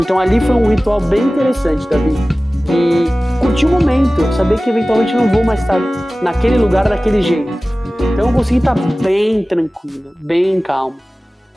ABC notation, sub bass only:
X:1
M:4/4
L:1/16
Q:"Swing 16ths" 1/4=79
K:Bm
V:1 name="Sub bass" clef=bass
z B,,, B,,,2 F,,,2 z2 F,,, z ^A,,, B,,, C,,2 z2 | B,,,2 B,,,2 D,,2 B,,,2 z4 ^A,,,2 z2 | z B,,, B,,,2 F,,,2 z2 F,,, z ^A,,, B,,, C,,2 z2 |]